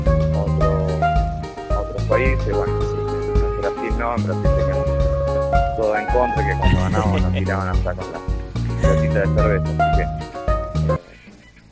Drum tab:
HH |x-xxx-xxx-xxx-xx|x-xxx-xxx-xxx-xx|x-xxx-xxx-xxx-xx|x-xxx-xxx-xxx-xx|
SD |-r--r---r-----r-|-r--r---r-r---r-|-r--r---r-----r-|-r--r---r-r---r-|
BD |o---o---o---o---|o---o---o---o---|o---o---o---o---|o---o---o---o---|

HH |x-xxx-xxx-xxx-xx|
SD |-r--r---r-----r-|
BD |o---o---o---o---|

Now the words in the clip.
otro a otros países. Bueno, en, Brasil no, en Brasil teníamos todo en contra, que cuando ganábamos nos tiraban hasta con la platita de cerveza, así que... Eh,